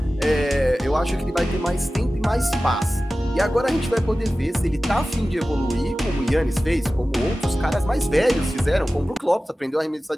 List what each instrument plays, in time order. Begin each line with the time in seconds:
Already playing: analog synth bass F1, fm electric piano C4 D#4 F4 G#4
0.22 analog synth bass F1, snare, closed hi-hat
0.51 analog synth bass F1, closed hi-hat
0.80 analog synth bass F1, fm electric piano C4 D#4 F4 G#4, kick, closed hi-hat
1.09 analog synth bass F1, closed hi-hat
1.37 analog synth bass F1, snare, closed hi-hat
1.66 analog synth bass F1, closed hi-hat
1.95 analog synth bass F1, kick, closed hi-hat
2.24 analog synth bass F1, fm electric piano F5, kick, closed hi-hat
2.53 analog synth bass F1, fm electric piano G#5, snare, closed hi-hat
2.82 analog synth bass F1, kick, closed hi-hat
3.11 analog synth bass F1, fm electric piano A#3 C#4 F4 A#4, kick, closed hi-hat
3.39 analog synth bass F1, closed hi-hat
3.68 analog synth bass F1, snare, closed hi-hat
3.97 analog synth bass F1, kick, closed hi-hat
4.26 analog synth bass F1, closed hi-hat
4.55 analog synth bass F1, kick, closed hi-hat
4.83 analog synth bass F1, snare, closed hi-hat
5.12 analog synth bass F1, closed hi-hat
5.41 analog synth bass F1, fm electric piano A#3 C#4 F4 A#4, kick, closed hi-hat
5.70 analog synth bass F1, closed hi-hat
5.99 analog synth bass F1, snare, closed hi-hat
6.28 analog synth bass F1, kick, closed hi-hat
6.57 analog synth bass F1, kick, closed hi-hat
6.85 analog synth bass F1, kick, closed hi-hat
7.14 analog synth bass F1, snare, closed hi-hat
7.43 analog synth bass F1, fm electric piano C4 D#4 F4 G#4, kick, closed hi-hat
7.72 kick, closed hi-hat
8.01 analog synth bass F1, closed hi-hat
8.30 analog synth bass F1, snare, closed hi-hat
8.58 analog synth bass F1, kick, closed hi-hat
8.87 analog synth bass F1, closed hi-hat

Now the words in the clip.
é, eu acho que ele vai ter mais tempo e mais paz. E agora a gente vai poder ver se ele tá afim de evoluir, como o Yannis fez, como outros caras mais velhos fizeram, como o Brook Lopes aprendeu a arremessar